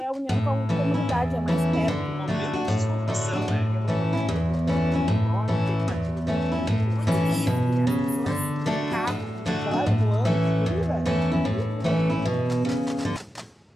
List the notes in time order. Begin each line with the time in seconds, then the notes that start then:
0.29 A2
0.69 E3 A3 C#4 E4
0.94 C#4 E4
1.09 E2
1.48 E3 A3 C#4 E4
1.73 C#4 E4
1.88 D3
2.28 D3 A3 D4 F#4
2.53 D4 F#4
2.68 A2
3.08 D3 A3 D4 F#4
3.33 D4 F#4
3.48 A2
3.88 E3 A3 C#4 E4
4.13 C#4 E4
4.29 E2
4.67 E3 A3 C#4 E4
4.94 C#4 E4
5.08 A2
5.48 E3 A3 C#4 E4
5.88 E2
6.27 E3 A3 C#4 E4
6.52 C#4 E4
6.67 A2
7.07 E3 A3 C#4 E4
7.32 C#4 E4
7.47 B2
7.87 C#3
8.26 D3
8.66 D3 A3 D4 F#4
8.91 D4 F#4
9.07 A2
9.46 D3 A3 D4 F#4
9.71 D4 F#4
9.86 A2
10.25 E3 A3 C#4 E4
10.66 E2
11.05 E3 A3 C#4 E4
11.32 C#4 E4
11.45 A2
11.84 E3 A3 C#4 E4
12.10 C#4 E4
12.25 B2
12.65 C#3
13.05 D3